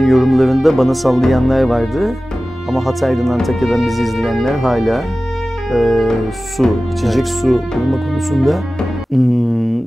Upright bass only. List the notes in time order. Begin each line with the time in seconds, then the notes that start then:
Already playing: F1
1.23 F1
2.31 F2
3.41 F1
5.02 F1
6.64 F1
7.72 F2
8.79 F1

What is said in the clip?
yorumlarında bana sallayanlar vardı. Ama Hatay'dan Antakya'dan bizi izleyenler hala e, su, içecek Evet. su bulma konusunda hmm,